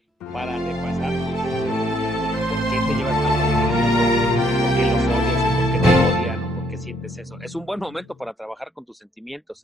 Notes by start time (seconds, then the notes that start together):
0.20 F2 C4 F4
0.26 F2 A3 C4 F4 A4 F5
0.30 F1 A3 C4
0.99 G4 G5
1.34 A4 A5
1.45 G4 G5
1.50 A2
1.54 C4
1.59 E4
1.63 A4
1.68 A1 A2 A4 A5
2.35 C5 C6
2.85 D3
2.89 D4
2.94 F4
2.98 D3 A3 A4
3.02 D2 A3 F4 A4 A5
3.53 A#2
3.58 D4
3.62 F4
3.67 A#2 G4
3.71 A#1 G3 A#4 A#5
4.22 C3
4.26 A#3
4.31 F4
4.35 C3 A#3 G4 G5
4.39 C2 A#3
4.92 C3
4.97 A#3
5.01 D4
5.06 E4
5.10 C3 E4 A4 A5
5.18 C3
5.26 C3
5.34 C3
5.42 C3
5.50 C3
5.58 C3
5.66 C3
5.75 C3
5.79 F2 F3 A3 F4
5.83 F1 F2 C4 F4 A4 A5
5.88 C5